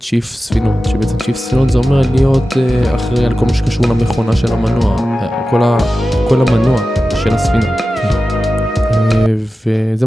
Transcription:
0.50 fretless electric bass G#1, tine electric piano G#3 D#4 A#4, kick, closed hi-hat
0.55 tine electric piano B4 F#5
0.84 kick, closed hi-hat
1.02 fretless electric bass A#1, closed hi-hat
1.20 cross-stick, closed hi-hat
1.36 closed hi-hat
1.50 fretless electric bass G#1, closed hi-hat
1.69 kick, closed hi-hat
1.83 fretless electric bass F#1, tine electric piano F#3 C#4 G#4 A#4 F5, closed hi-hat
2.03 cross-stick, closed hi-hat
2.18 fretless electric bass G#1, kick, closed hi-hat
2.34 closed hi-hat
2.51 cross-stick, closed hi-hat
2.69 fretless electric bass A#1, closed hi-hat
2.81 fretless electric bass G#1, tine electric piano G#3 D#4 A#4, kick, closed hi-hat
2.86 tine electric piano B4 F#5
3.03 closed hi-hat
3.16 fretless electric bass G#1, closed hi-hat
3.49 kick, closed hi-hat
3.67 closed hi-hat
3.83 cross-stick, closed hi-hat
4.00 closed hi-hat
4.13 muted fretless electric bass stroke, closed hi-hat
4.32 fretless electric bass B1, kick, closed hi-hat
4.46 fretless electric bass A#1, tine electric piano A#2 A#3 G#4, closed hi-hat
4.50 tine electric piano C#5 F5
4.67 cross-stick, closed hi-hat
4.80 fretless electric bass A#1, tine electric piano A#5, kick, closed hi-hat
4.98 fretless electric bass A#2, tine electric piano G#5, closed hi-hat
5.13 tine electric piano G#5
5.32 tine electric piano C#5 F#5 A#5
5.46 tine electric piano F5 G#5
5.64 tine electric piano G#4 F5
5.76 fretless electric bass G#1, tine electric piano G#3 D#4 F#4 G#4, kick, closed hi-hat, crash
5.82 tine electric piano B4, analog synth lead D#5
5.99 analog synth lead B4
6.12 kick, closed hi-hat
6.30 muted fretless electric bass stroke, closed hi-hat
6.47 fretless electric bass A#1, analog synth lead C#5, cross-stick, closed hi-hat
6.64 analog synth lead D#5, closed hi-hat
6.77 closed hi-hat
6.96 fretless electric bass F1, kick, closed hi-hat
7.10 fretless electric bass F#1, tine electric piano F#3 C#4 F4 G#4 A#4, closed hi-hat
7.14 analog synth lead F5
7.30 cross-stick, closed hi-hat
7.45 fretless electric bass F1, kick, closed hi-hat
7.62 closed hi-hat
7.78 cross-stick, closed hi-hat
7.97 analog synth lead D#5, closed hi-hat
8.07 tine electric piano G#3 D#4 F#4, kick
8.11 fretless electric bass G#1, tine electric piano A#4 B4, closed hi-hat
8.30 closed hi-hat
8.44 analog synth lead D#5, closed hi-hat
8.76 kick, closed hi-hat
8.93 muted fretless electric bass stroke, closed hi-hat
9.10 fretless electric bass F#1, cross-stick, closed hi-hat

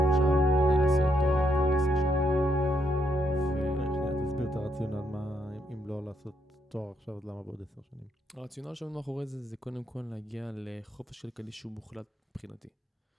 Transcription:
Already playing: synth drone C#2 C#3, ambient pad F#4 C#5 G#5, synth texture A#4
4.59 church bells F#4
5.07 church bells A#2
6.43 church bells D#4
7.14 church bells G#3

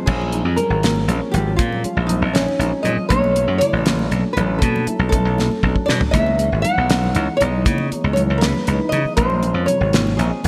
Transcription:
0.05 slap bass A#1, grand piano F3 G#3 C4 C#4, nylon-string guitar G#4, kick, crash, high conga, low conga
0.21 low conga
0.32 grand piano F3 G#3 C4 D#4, closed hi-hat
0.45 slap bass F2
0.56 grand piano F3 G#3 C4 C#4, nylon-string guitar A#4, closed hi-hat, low conga
0.70 slap bass G#1
0.83 snare, closed hi-hat, high conga
0.96 low conga
1.07 slap bass A#1, grand piano F3 G#3 C4 C#4, closed hi-hat
1.31 slap bass G#1, grand piano F3 G#3 C4 C#4, nylon-string guitar G4, closed hi-hat, low conga
1.56 slap bass A#2, nylon-string guitar F4, kick, closed hi-hat, high conga, low conga
1.72 low conga
1.83 grand piano F3 G#3 C4 C#4, muted slap bass stroke, closed hi-hat
1.97 slap bass A#1
2.07 grand piano F3 G#3 C4 D#4, nylon-string guitar D#4, closed hi-hat, low conga
2.22 slap bass A#1
2.33 nylon-string guitar C#4, snare, closed hi-hat, high conga
2.48 low conga
2.59 slap bass A#1, grand piano F3 G#3 C4 D#4, closed hi-hat
2.83 slap bass A#2, grand piano F3 G#3 C4 C#4, nylon-string guitar D#5, closed hi-hat, low conga
2.97 muted slap bass stroke
3.09 slap bass B1, grand piano F#3 A3 C#4 D4, nylon-string guitar C#5, kick, closed hi-hat, high conga, low conga
3.24 low conga
3.35 grand piano F#3 A3 C#4 E4, closed hi-hat
3.48 slap bass F#2
3.58 grand piano C#3 F#3 A3 E4, nylon-string guitar D5, closed hi-hat, low conga
3.73 slap bass A1
3.86 snare, closed hi-hat, high conga
3.99 low conga
4.10 slap bass B1, grand piano F#3 A3 C#4 D4, closed hi-hat
4.33 slap bass A1, grand piano F#3 A3 C#4 D4, nylon-string guitar B4, low conga
4.37 closed hi-hat
4.58 slap bass B2, nylon-string guitar A4, kick, closed hi-hat
4.63 high conga
4.76 low conga
4.87 grand piano F#3 A3 C#4 E4, muted slap bass stroke, closed hi-hat
4.99 slap bass B1
5.09 grand piano F#3 A3 C#4 E4, nylon-string guitar A4, kick, closed hi-hat
5.13 low conga
5.25 slap bass B1
5.38 snare, high conga
5.51 low conga
5.63 slap bass B1, grand piano F#3 A3 C#4 D4, kick
5.76 kick
5.86 slap bass B2, grand piano F#3 A3 C#4 D4, nylon-string guitar D5, snare, low conga
6.01 muted slap bass stroke, floor tom
6.11 slap bass C#2, grand piano E3 G#3 B3 D#4, nylon-string guitar E5, kick, closed hi-hat, high conga, low conga
6.26 low conga
6.38 grand piano E3 G#3 B3 C#4, closed hi-hat
6.52 slap bass G#1
6.62 grand piano E3 G#3 B3 D#4, nylon-string guitar F#5, closed hi-hat, low conga
6.78 slap bass B1
6.90 snare, closed hi-hat, high conga
7.04 low conga
7.14 slap bass C#2, grand piano E3 G#3 B3 D#4, closed hi-hat
7.37 grand piano E3 G#3 B3 D#4, nylon-string guitar D#5, low conga
7.41 slap bass B1, closed hi-hat
7.65 slap bass C#3, kick, closed hi-hat, high conga, low conga
7.78 low conga
7.91 grand piano E3 G#3 B3 D#4, muted slap bass stroke, closed hi-hat
7.96 nylon-string guitar C#5
8.04 slap bass C#2
8.13 grand piano E3 G#3, nylon-string guitar C#5, closed hi-hat, low conga
8.17 grand piano B3 C#4
8.30 slap bass C#2
8.38 nylon-string guitar B4, closed hi-hat, high conga
8.42 snare
8.55 low conga
8.67 slap bass C#2, grand piano E3 G#3 B3 D#4, closed hi-hat
8.89 slap bass C#3, grand piano E3 G#3 B3 D#4, nylon-string guitar D#5, closed hi-hat, low conga
9.05 muted slap bass stroke
9.17 slap bass A#1, grand piano F3 G#3 C4 C#4, nylon-string guitar C5, kick, closed hi-hat, high conga, low conga
9.30 low conga
9.42 grand piano F3 G#3 C4 C#4, closed hi-hat
9.54 slap bass F2
9.66 grand piano C3 F3 G#3 D#4, nylon-string guitar C#5, closed hi-hat, low conga
9.81 slap bass G#1
9.93 snare, closed hi-hat, high conga
10.07 low conga
10.17 slap bass A#1, grand piano F3 G#3 C4 D#4, nylon-string guitar G#4, closed hi-hat
10.43 slap bass G#1, grand piano F3 G#3 C4 D#4, closed hi-hat, low conga

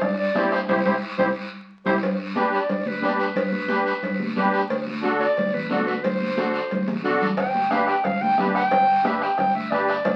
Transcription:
0.01 fingered electric bass G2, clarinet D5, bombo low, bombo rim, cowbell, high conga, low conga, long guiro
0.18 clarinet D5
0.35 fingered electric bass G2, accordion E4 G4 C5, bombo rim, high conga, low conga, low timbale, short guiro
0.52 clarinet C5, bombo rim, short guiro
0.68 fingered electric bass C2, accordion E4 G4 C5, clarinet C5, bombo low, low conga, high timbale, long guiro
0.85 fingered electric bass C2, accordion E4 G4 C5, clarinet C5, bombo low, low conga, high timbale, long guiro
1.18 fingered electric bass C2, accordion E4 G4 C5, clarinet C5, bombo low, low conga, high timbale, long guiro
1.86 fingered electric bass C2, accordion E4 G4 C5, clarinet C5, bombo low, low conga, high timbale, long guiro
2.03 fingered electric bass G2, cowbell, high conga, low conga, long guiro
2.35 accordion D4 G4 B4, high conga, short guiro
2.53 clarinet D5, short guiro
2.69 fingered electric bass G2, cowbell, high conga, low conga, long guiro
2.86 fingered electric bass D2, clarinet B4, high conga
3.02 fingered electric bass G2, accordion D4 G4 B4, clarinet D5, high conga, low timbale, short guiro
3.19 clarinet B4, short guiro
3.36 fingered electric bass G2, clarinet B4, cowbell, high conga, low conga, long guiro
3.52 high conga
3.68 accordion D4 G4 B4, high conga, short guiro
3.87 short guiro
4.03 fingered electric bass G2, cowbell, high conga, low conga, long guiro
4.19 fingered electric bass D2, high conga
4.36 fingered electric bass G2, accordion D4 G4 B4, high conga, low conga, low timbale, short guiro
4.53 short guiro
4.70 fingered electric bass D2, cowbell, high conga, long guiro
4.87 high conga
5.02 accordion D4 F#4 A4, high conga, short guiro
5.20 clarinet D5, short guiro
5.37 fingered electric bass D2, cowbell, high conga, low conga, long guiro
5.54 fingered electric bass A1, clarinet B4, high conga
5.69 fingered electric bass D2, accordion D4 F#4 A4, clarinet D5, high conga, low conga, low timbale, short guiro
5.86 clarinet B4, short guiro
6.03 fingered electric bass D2, clarinet C5, cowbell, high conga, low conga, long guiro
6.21 high conga
6.37 accordion D4 F#4 A4, high conga, short guiro
6.54 short guiro
6.71 fingered electric bass D2, cowbell, high conga, low conga, long guiro
6.88 fingered electric bass A1, high conga
7.04 fingered electric bass B1, accordion D4 F#4 A4, low timbale, short guiro
7.21 fingered electric bass A1, low conga, short guiro
7.37 fingered electric bass G1, clarinet G5, bombo low, bombo rim, cowbell, long guiro
7.55 high conga
7.71 accordion D4 G4 B4, clarinet F5, bombo rim, high conga, short guiro
7.87 clarinet G5, bombo rim, short guiro
8.04 fingered electric bass G1, clarinet F5, bombo low, bombo rim, cowbell, high conga, low conga, long guiro
8.21 fingered electric bass D2, clarinet G5, high conga
8.38 fingered electric bass G1, accordion D4 G4 B4, bombo rim, high conga, low conga, low timbale, short guiro
8.55 clarinet G5, bombo rim, short guiro
8.71 fingered electric bass G1, bombo low, bombo rim, cowbell, high conga, low conga, long guiro
9.04 accordion D4 G4 B4, clarinet E5, bombo rim, high conga, short guiro
9.22 clarinet G5, bombo rim, short guiro
9.38 fingered electric bass G1, clarinet G5, bombo low, bombo rim, cowbell, high conga, low conga, long guiro
9.55 fingered electric bass D2, clarinet E5
9.71 fingered electric bass G1, accordion D4 G4 B4, clarinet D5, bombo rim, high conga, short guiro
9.88 bombo rim, short guiro
10.05 fingered electric bass D2, bombo low, bombo rim, cowbell, high conga, low conga, long guiro

